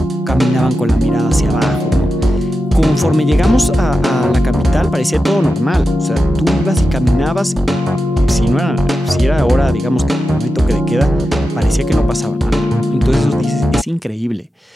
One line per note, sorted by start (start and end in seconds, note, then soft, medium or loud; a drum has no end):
0.00 0.37 D#3 medium
0.00 0.37 F#3 medium
0.00 0.37 C#4 medium
0.00 0.37 F4 medium
0.10 closed hi-hat medium
0.29 0.38 C#2 medium
0.29 closed hi-hat medium
0.40 0.97 D#3 medium
0.40 0.97 F#3 medium
0.40 0.98 C#4 medium
0.40 0.98 F#4 medium
0.40 snare loud
0.40 closed hi-hat medium
0.59 0.68 D#2 medium
0.59 closed hi-hat medium
0.71 closed hi-hat medium
0.89 0.98 D#2 medium
0.89 kick medium
0.89 closed hi-hat medium
1.01 1.58 D#3 medium
1.01 1.58 F#3 medium
1.01 1.32 C#4 medium
1.01 1.10 D#4 medium
1.01 closed hi-hat medium
1.09 1.35 F4 loud
1.20 closed hi-hat soft
1.31 1.55 C#2 medium
1.31 kick medium
1.31 closed hi-hat medium
1.50 1.62 A#4 soft
1.50 1.61 F#5 medium
1.50 closed hi-hat medium
1.62 1.76 C#2 medium
1.62 1.80 F#4 medium
1.62 1.80 D#5 medium
1.62 snare loud
1.62 closed hi-hat medium
1.80 1.92 F4 medium
1.80 1.91 C#5 medium
1.80 closed hi-hat soft
1.92 2.06 F1 medium
1.92 2.10 C#4 medium
1.92 2.10 A#4 medium
1.92 kick loud
1.92 closed hi-hat medium
2.11 2.22 A#3 soft
2.11 2.40 F#4 medium
2.11 closed hi-hat soft
2.22 2.37 F#1 loud
2.22 2.79 C#3 medium
2.22 2.79 F#3 medium
2.22 2.79 A#3 medium
2.22 2.80 F4 medium
2.22 kick loud
2.22 closed hi-hat medium
2.41 closed hi-hat soft
2.52 closed hi-hat medium
2.71 2.80 F#1 medium
2.71 kick medium
2.71 closed hi-hat medium
2.82 2.91 F#2 soft
2.82 3.40 C#3 medium
2.82 3.40 F#3 medium
2.82 3.40 A#3 medium
2.82 3.40 F4 loud
2.82 snare loud
2.82 closed hi-hat medium
3.02 3.11 F#2 loud
3.02 closed hi-hat soft
3.13 closed hi-hat medium
3.32 3.41 F#1 medium
3.32 kick medium
3.32 closed hi-hat soft
3.43 3.67 A#1 loud
3.43 4.00 C#3 medium
3.43 4.00 F#3 medium
3.43 4.01 A#3 medium
3.43 4.01 F4 loud
3.43 kick loud
3.43 snare medium
3.43 closed hi-hat medium
3.62 closed hi-hat medium
3.74 kick medium
3.74 closed hi-hat medium
3.93 4.02 F#1 loud
3.93 closed hi-hat soft
4.04 4.61 C#3 medium
4.04 4.61 F#3 medium
4.04 4.61 A#3 medium
4.04 4.62 F4 loud
4.04 snare loud
4.04 closed hi-hat medium
4.23 4.32 F#2 loud
4.23 closed hi-hat medium
4.34 kick loud
4.34 closed hi-hat medium
4.53 4.62 D2 medium
4.53 closed hi-hat medium
4.64 4.88 D#2 loud
4.64 5.21 D#3 medium
4.64 5.22 F#3 medium
4.64 5.22 C#4 medium
4.64 5.22 F4 medium
4.64 kick loud
4.64 closed hi-hat medium
4.84 closed hi-hat soft
4.95 closed hi-hat medium
5.14 5.23 C#2 medium
5.14 closed hi-hat medium
5.25 5.82 D#3 medium
5.25 5.82 F#3 medium
5.25 5.82 C#4 medium
5.25 5.83 F4 medium
5.25 snare loud
5.25 closed hi-hat medium
5.44 5.53 D#2 medium
5.44 closed hi-hat soft
5.56 closed hi-hat medium
5.74 5.83 D#2 medium
5.74 kick medium
5.74 closed hi-hat soft
5.86 6.43 D#3 medium
5.86 6.43 F#3 medium
5.86 6.43 C#4 medium
5.86 6.43 F4 loud
5.86 closed hi-hat medium
6.05 closed hi-hat medium
6.16 6.40 C#2 loud
6.16 kick medium
6.16 closed hi-hat medium
6.35 closed hi-hat soft
6.46 6.61 C#2 loud
6.46 7.03 D#3 medium
6.46 7.04 F#3 medium
6.46 7.04 C#4 medium
6.46 7.04 D#4 medium
6.46 snare loud
6.46 closed hi-hat medium
6.65 closed hi-hat soft
6.77 6.91 F1 medium
6.77 kick loud
6.77 closed hi-hat medium
6.96 closed hi-hat soft
7.07 7.22 F#1 loud
7.07 7.64 C#3 medium
7.07 7.64 F#3 medium
7.07 7.64 A#3 medium
7.07 7.65 F4 medium
7.07 kick loud
7.07 closed hi-hat medium
7.26 closed hi-hat soft
7.38 closed hi-hat medium
7.56 7.65 F#1 medium
7.56 closed hi-hat soft
7.67 7.75 F#2 soft
7.67 8.24 C#3 medium
7.67 8.25 F#3 medium
7.67 8.25 A#3 medium
7.67 8.25 F4 loud
7.67 snare loud
7.67 closed hi-hat medium
7.86 7.95 F#2 loud
7.86 closed hi-hat medium
7.98 closed hi-hat medium
8.16 8.26 F#1 medium
8.16 kick medium
8.16 closed hi-hat soft
8.28 8.52 A#1 loud
8.28 8.85 C#3 medium
8.28 8.85 F#3 medium
8.28 8.85 A#3 medium
8.28 8.86 F4 medium
8.28 kick medium
8.28 closed hi-hat medium
8.47 closed hi-hat medium
8.59 closed hi-hat medium
8.77 8.87 F#1 loud
8.77 closed hi-hat medium
8.89 snare loud
8.89 closed hi-hat medium
9.08 9.17 F#2 loud
9.08 9.19 F#4 medium
9.08 9.19 D#5 medium
9.08 closed hi-hat soft
9.19 9.38 F4 medium
9.19 9.37 C#5 medium
9.19 kick loud
9.19 closed hi-hat medium
9.38 9.47 D2 medium
9.38 9.49 C#4 soft
9.38 9.67 A#4 medium
9.38 closed hi-hat medium
9.49 9.73 D#2 loud
9.49 10.06 D#3 medium
9.49 10.07 F#3 medium
9.49 10.07 C#4 medium
9.49 10.07 F4 medium
9.49 kick loud
9.49 closed hi-hat medium
9.68 closed hi-hat soft
9.80 closed hi-hat medium
9.98 10.08 C#2 medium
9.98 closed hi-hat medium
10.10 10.67 D#3 medium
10.10 10.67 F#3 medium
10.10 10.67 C#4 medium
10.10 10.68 D#4 medium
10.10 snare loud
10.10 closed hi-hat medium
10.29 10.38 D#2 medium
10.29 closed hi-hat medium
10.40 closed hi-hat medium
10.59 10.68 D#2 medium
10.59 kick medium
10.59 closed hi-hat soft
10.71 11.28 D#3 loud
10.71 11.28 F#3 medium
10.71 11.28 C#4 medium
10.71 11.28 F4 loud
10.71 closed hi-hat medium
10.89 closed hi-hat medium
11.01 11.24 C#2 medium
11.01 kick medium
11.01 closed hi-hat medium
11.20 closed hi-hat medium
11.31 11.46 C#2 medium
11.31 snare loud
11.31 closed hi-hat medium
11.50 11.61 G#4 medium
11.50 closed hi-hat soft
11.62 11.76 A1 medium
11.62 11.80 C#4 medium
11.62 11.80 A#4 medium
11.62 kick loud
11.62 closed hi-hat medium
11.81 11.92 F4 medium
11.81 12.09 C#5 medium
11.81 closed hi-hat medium
11.92 12.06 A#1 loud
11.92 12.49 D3 medium
11.92 12.49 G#3 medium
11.92 12.49 A#3 medium
11.92 12.49 F4 medium
11.92 kick loud
11.92 closed hi-hat medium
12.11 closed hi-hat soft
12.22 closed hi-hat medium
12.41 12.50 A#1 medium
12.41 kick medium
12.41 closed hi-hat medium
12.52 12.60 A#2 soft
12.52 13.09 D3 medium
12.52 13.09 G#3 medium
12.52 13.10 A#3 medium
12.52 13.10 F4 loud
12.52 snare loud
12.52 closed hi-hat medium
12.71 12.80 A#2 loud
12.71 closed hi-hat soft
12.83 closed hi-hat medium
13.01 13.10 A#1 loud
13.01 kick medium
13.01 closed hi-hat soft
13.13 13.28 A#2 loud
13.13 13.70 D3 medium
13.13 13.70 G#3 medium
13.13 13.70 A#3 medium
13.13 13.71 D4 medium
13.13 snare medium
13.13 closed hi-hat medium
13.32 13.41 F2 medium
13.32 closed hi-hat medium
13.44 13.72 F5 medium
13.44 closed hi-hat medium
13.62 13.71 D2 medium
13.62 closed hi-hat medium
13.74 13.82 A#1 medium
13.74 13.82 G#4 medium
13.74 13.82 F5 medium
13.74 13.82 G#5 medium
13.74 snare loud
13.74 closed hi-hat medium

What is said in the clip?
caminaban con la mirada hacia abajo, ¿no? Conforme llegamos a, a, la capital, parecía todo normal. O sea, tú ibas y caminabas, si, no era, si era hora, digamos que no hay toque de queda, parecía que no pasaba nada. Entonces eso dices, es increíble